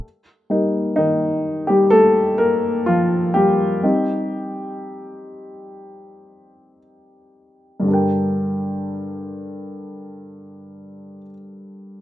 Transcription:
<<
  \new Staff \with { instrumentName = "Grand piano" } { \time 4/4 \key g \minor \tempo 4 = 60 r4 <ees ees'>8. <g g'>16 <a a'>8 <bes bes'>8 <f f'>8 <g g'>8~ | <g g'>2. r4 | r1 | }
  \new Staff \with { instrumentName = "Grand piano" } { \time 4/4 \key g \minor r8 <g bes ees'>4. r2 | <g c' ees'>1 | <g, d g d' bes' g''>1 | }
>>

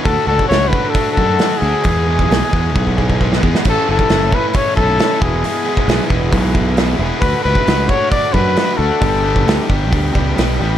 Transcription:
<<
  \new Staff \with { instrumentName = "Trumpet" } { \time 4/4 \key a \major \tempo 4 = 134 a'8 a'8 cis''8 b'8 a'8 a'4 gis'8~ | gis'2. r4 | a'8 a'4 b'16. b'32 cis''8 a'4 gis'8~ | gis'4. r2 r8 |
b'8 b'4 cis''8 d''8 b'4 a'8~ | a'4. r2 r8 | }
  \new Staff \with { instrumentName = "Overdriven electric guitar" } { \time 4/4 \key a \major <d a d' fis'>8 <a d' fis'>8 <d a d' fis'>8 <a d' fis'>8 <d a d' fis'>8 <d a d' fis'>8 <d a d' fis'>8 <a d' fis'>8 | <e, b, e gis b gis'>8 <e gis b gis'>8 <e, b, e gis b gis'>8 <e gis b gis'>8 <e gis b gis'>8 <e, b, e gis b gis'>8 <e gis b gis'>8 <e gis b gis'>8 | <a, e a cis' e'>8 <a cis' e'>8 <a, e a cis' e'>8 <a cis' e'>8 <e a cis' e'>8 <a, e a cis' e'>8 <e a cis' e'>8 <e, b, e gis b e'>8 | <e, b, e gis b e'>8 <e gis b e'>8 <e, b, e gis b e'>8 <e gis b e'>8 <e gis b e'>8 <e, b, e gis b e'>8 <e gis b e'>8 <e gis b e'>8 |
<d a d' fis'>8 <a d' fis'>8 <d a d' fis'>8 <a d' fis'>8 <d a d' fis'>8 <d a d' fis'>8 <d a d' fis'>8 <a d' fis'>8 | <g, d g b d' g'>8 <g b d' g'>8 <g, d g b d' g'>8 <g b d' g'>8 <g b d' g'>8 <g, d g b d' g'>8 <g b d' g'>8 <g b d' g'>8 | }
  \new Staff \with { instrumentName = "Overdriven electric guitar" } { \time 4/4 \key a \major <d a d' fis'>8 <a d' fis'>8 <d a d' fis'>4. <a d' fis'>8 <d a d' fis'>8 <a d' fis'>8 | <e, b, e gis b gis'>8 <e gis b gis'>8 <e, b, e gis b gis'>4. <e gis b gis'>8 <e gis b gis'>8 <e gis b gis'>8 | <a, e a cis' a'>8 <a cis' a'>8 <a, e a cis' a'>4. <a cis' a'>8 <e a cis' a'>8 <e, b, e gis b gis'>8 | <e, b, e gis b gis'>8 <e gis b gis'>8 <e, b, e gis b gis'>4. <e gis b gis'>8 <e gis b gis'>8 <e gis b gis'>8 |
<d a d' fis'>8 <a d' fis'>8 <d a d' fis'>4. <a d' fis'>8 <d a d' fis'>8 <a d' fis'>8 | <g, d g b d' g'>8 <g b d' g'>8 <g, d g b d' g'>4. <g b d' g'>8 <g b d' g'>8 <g b d' g'>8 | }
  \new Staff \with { instrumentName = "Fingered electric bass" } { \clef bass \time 4/4 \key a \major d,16 r16 cis,16 r16 cis,8 r4 fis,8 r8 d,16 r16 | e,4 b,,16 r16 e,8 b,,4. e,16 r16 | a,,16 r16 fis,,16 r16 fis,,8 r4 b,,8 r8 e,,8 | r4 b,,16 r16 e,,8 b,,4. e,,16 r16 |
d,16 r16 cis,16 r16 cis,8 r4 fis,8 r8 d,16 r16 | g,,4 d,16 r16 g,,8 d,8 cis,8 b,,8 a,,8 | }
  \new DrumStaff \with { instrumentName = "Drums" } \drummode { \time 4/4 <hho bd>8. bd16 <hho sn>8 bd8 <hho bd>8 bd8 <hho sn>4 | <hho bd>8. bd16 <hho sn>8 bd8 bd16 bd16 bd16 bd16 bd16 sn16 bd16 sn16 | <cymc bd>8. bd16 <hho sn>8 bd8 <hho bd>8 bd8 <hho sn>8 bd8 | hho8. bd16 <hho sn>8 bd8 <hho bd>8 bd8 <hho sn>4 |
<hho bd>8. bd16 <hho sn>8 bd8 <hho bd>8 bd8 <hho sn>4 | <hho bd>8. bd16 <hho sn>8 bd8 <hho bd>8 bd8 <hho sn>4 | }
>>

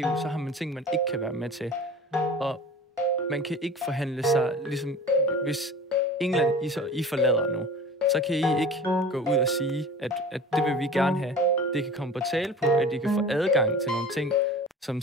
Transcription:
<<
  \new Staff \with { instrumentName = "Violin" } { \time 5/4 \key aes \mixolydian \tempo 4 = 143 r1 r4 | r1 r4 | r1 r4 | r1 r4 |
r1 r4 | r1 r4 | r2. c'''8 r4. | }
  \new Staff \with { instrumentName = "Marimba" } { \time 5/4 \key aes \mixolydian ges''8 r4. f''8 r4. f''8 r8 | ges''8 r4. f''8 r4. f''8 r8 | f''8 r4. des''8 r4. des''8 r8 | f''8 r4. des''8 r4. des''8 r8 |
ges''8 r4. f''8 r4. f''8 r8 | ges''8 r4. f''8 r4. f''8 r8 | f''8 r4. des''8 r4. des''8 r8 | }
  \new Staff \with { instrumentName = "Marimba" } { \time 5/4 \key aes \mixolydian aes'8 r4. c''8 f'8 r2 | aes'8 r4. c''8 f'8 r2 | bes'8 r8 aes'8 r8 c''8 f'8 r2 | bes'8 r8 aes'8 r8 c''8 f'8 r2 |
aes'8 r8 ges'8 r8 c''8 f'8 r2 | aes'8 r8 ges'8 r8 c''8 f'8 r2 | bes'8 r8 aes'8 r8 c''8 f'8 r8 aes'8 r4 | }
  \new Staff \with { instrumentName = "Bass clarinet" } { \clef bass \time 5/4 \key aes \mixolydian ees8 r1 r8 | ees8 r1 r8 | des8 r1 r8 | des8 r1 r8 |
ees8 r8 ges8 r2. r8 | ees8 r8 ges8 r2. r8 | des8 r8 aes8 r2. r8 | }
>>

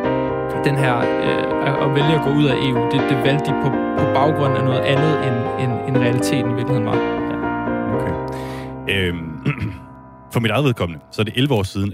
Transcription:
<<
  \new Staff \with { instrumentName = "Grand piano" } { \time 4/4 \key c \minor \tempo 4 = 122 << { r1 | r1 | r2 r8 <g' ees''>8 <bes' g''>8 <aes' f''>8~ | <aes' f''>8 r2. r8 |
r1 | r1 | } \\ { <c' ees' g' bes'>8 <c' ees' g' bes'>8 <c' ees' g' bes'>8 <c' ees' g' bes'>8 <c' ees' g' bes'>8 <c' ees' g' c''>8 <c' ees' g' bes'>8 <c' ees' g' bes'>8 | <bes d' f' bes'>8 <bes d' f' bes'>8 <bes d' f' bes'>8 <bes d' f' bes'>8 <bes d' f' g'>8 <bes d' f' bes'>8 <bes d' f' bes'>8 <bes d' f' c''>8 | <c' f' aes' c''>8 <c' f' aes' c''>8 <c' f' aes' c''>8 <c' f' aes' ees''>8 <c' f' aes' c''>8 r4. | <b d' g' b'>8 <b d' g' d''>8 <b d' g' b'>8 <b d' g' b'>8 <bes d' f' bes'>8 <bes d' f' bes'>8 <bes d' f' bes'>8 <bes d' f' c''>8 |
<c' ees' g' bes'>1~ | <c' ees' g' bes'>1 | } >> }
  \new Staff \with { instrumentName = "Grand piano" } { \clef bass \time 4/4 \key c \minor <c, c>1 | <bes,, bes,>1 | <aes,, aes,>1 | <g,, g,>2 <bes,, bes,>2 |
c,1~ | c,1 | }
>>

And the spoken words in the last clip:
den her, øh, at vælge at gå ud af EU, det, det valgte de på, på baggrund af noget andet, end, end, end realiteten i virkeligheden var. Ja. Okay. Øhm, for mit eget vedkommende, så er det 11 år siden,